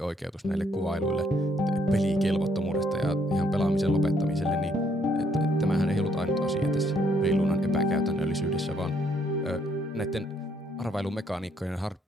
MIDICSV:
0, 0, Header, 1, 3, 480
1, 0, Start_track
1, 0, Key_signature, -2, "minor"
1, 0, Tempo, 572519
1, 376, Time_signature, 6, 3, 24, 8
1, 3735, Tempo, 596421
1, 4695, Tempo, 636267
1, 5175, Tempo, 674157
1, 5655, Tempo, 725514
1, 6135, Tempo, 753769
1, 8766, End_track
2, 0, Start_track
2, 0, Title_t, "Handpan"
2, 0, Program_c, 0, 114
2, 373, Note_on_c, 0, 55, 54
2, 615, Note_on_c, 0, 70, 45
2, 854, Note_on_c, 0, 67, 54
2, 855, Note_off_c, 0, 55, 0
2, 855, Note_on_c, 0, 72, 60
2, 1097, Note_on_c, 0, 50, 71
2, 1332, Note_on_c, 0, 79, 50
2, 1333, Note_on_c, 0, 55, 54
2, 1336, Note_off_c, 0, 70, 0
2, 1336, Note_off_c, 0, 72, 0
2, 1475, Note_off_c, 0, 50, 0
2, 1564, Note_off_c, 0, 55, 0
2, 1573, Note_on_c, 0, 74, 54
2, 1574, Note_on_c, 0, 55, 71
2, 1576, Note_off_c, 0, 67, 0
2, 1764, Note_off_c, 0, 55, 0
2, 1813, Note_on_c, 0, 55, 65
2, 2054, Note_off_c, 0, 79, 0
2, 2054, Note_on_c, 0, 70, 45
2, 2294, Note_off_c, 0, 55, 0
2, 2294, Note_off_c, 0, 74, 0
2, 2298, Note_on_c, 0, 67, 55
2, 2299, Note_on_c, 0, 72, 61
2, 2539, Note_on_c, 0, 50, 71
2, 2774, Note_off_c, 0, 70, 0
2, 2776, Note_off_c, 0, 72, 0
2, 2776, Note_on_c, 0, 55, 60
2, 2777, Note_on_c, 0, 79, 48
2, 2914, Note_off_c, 0, 50, 0
2, 3003, Note_off_c, 0, 55, 0
2, 3013, Note_on_c, 0, 55, 79
2, 3014, Note_on_c, 0, 74, 51
2, 3015, Note_off_c, 0, 67, 0
2, 3201, Note_off_c, 0, 55, 0
2, 3254, Note_on_c, 0, 62, 60
2, 3256, Note_on_c, 0, 51, 75
2, 3443, Note_off_c, 0, 51, 0
2, 3493, Note_off_c, 0, 74, 0
2, 3494, Note_off_c, 0, 79, 0
2, 3494, Note_on_c, 0, 77, 49
2, 3734, Note_on_c, 0, 79, 60
2, 3735, Note_off_c, 0, 62, 0
2, 3735, Note_on_c, 0, 74, 55
2, 3967, Note_on_c, 0, 58, 74
2, 4195, Note_off_c, 0, 79, 0
2, 4205, Note_on_c, 0, 62, 61
2, 4205, Note_on_c, 0, 79, 48
2, 4207, Note_off_c, 0, 77, 0
2, 4345, Note_off_c, 0, 58, 0
2, 4433, Note_off_c, 0, 79, 0
2, 4443, Note_on_c, 0, 79, 53
2, 4449, Note_off_c, 0, 74, 0
2, 4454, Note_on_c, 0, 51, 73
2, 4646, Note_off_c, 0, 51, 0
2, 4691, Note_on_c, 0, 55, 63
2, 4694, Note_off_c, 0, 62, 0
2, 4929, Note_off_c, 0, 79, 0
2, 4933, Note_on_c, 0, 70, 47
2, 5173, Note_off_c, 0, 55, 0
2, 5174, Note_on_c, 0, 72, 61
2, 5175, Note_on_c, 0, 67, 54
2, 5415, Note_on_c, 0, 50, 72
2, 5654, Note_on_c, 0, 79, 46
2, 5655, Note_off_c, 0, 72, 0
2, 5656, Note_off_c, 0, 70, 0
2, 5656, Note_on_c, 0, 55, 62
2, 5794, Note_off_c, 0, 50, 0
2, 5885, Note_off_c, 0, 55, 0
2, 5890, Note_off_c, 0, 67, 0
2, 5891, Note_on_c, 0, 74, 48
2, 5893, Note_on_c, 0, 55, 74
2, 6084, Note_off_c, 0, 55, 0
2, 6137, Note_on_c, 0, 55, 50
2, 6161, Note_on_c, 0, 67, 53
2, 6180, Note_off_c, 0, 79, 0
2, 6188, Note_on_c, 0, 79, 54
2, 6376, Note_off_c, 0, 74, 0
2, 8315, Note_off_c, 0, 55, 0
2, 8340, Note_off_c, 0, 67, 0
2, 8367, Note_off_c, 0, 79, 0
2, 8766, End_track
3, 0, Start_track
3, 0, Title_t, "Ambient pad"
3, 0, Program_c, 1, 92
3, 3253, Note_on_c, 1, 51, 69
3, 3256, Note_on_c, 1, 58, 67
3, 3256, Note_on_c, 1, 67, 80
3, 4681, Note_off_c, 1, 51, 0
3, 4686, Note_on_c, 1, 50, 67
3, 6111, Note_off_c, 1, 58, 0
3, 6112, Note_off_c, 1, 67, 0
3, 6118, Note_off_c, 1, 50, 0
3, 6133, Note_on_c, 1, 67, 76
3, 6134, Note_on_c, 1, 58, 61
3, 6136, Note_on_c, 1, 50, 71
3, 8287, Note_off_c, 1, 58, 0
3, 8287, Note_off_c, 1, 67, 0
3, 8289, Note_off_c, 1, 50, 0
3, 8766, End_track
0, 0, End_of_file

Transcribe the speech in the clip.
oikeutus näille kuvailuille pelikelvottomuudesta ja ihan pelaamisen lopettamiselle, niin et, tämähän ei ollut ainut asia tässä peiluunan epäkäytännöllisyydessä, vaan ö, näiden arvailumekaniikkojen hard